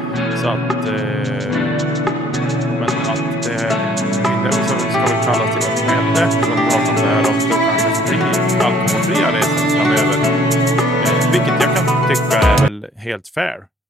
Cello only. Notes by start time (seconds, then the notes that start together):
3.69 G3
4.78 A3
5.33 A3
5.60 B3
5.88 C#4
6.42 D4
6.96 C#4
7.50 E4
8.05 F#3
9.14 D4
9.23 E4
9.30 D4
10.23 C#4
10.78 B3
11.32 A3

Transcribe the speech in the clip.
så att, eh, ja, men att det, Green Devils ska väl kallas till ett möte för att prata om det här och att det då kanske får bli alkoholfria resor framöver. Eh, vilket jag kan tycka är väl helt fair.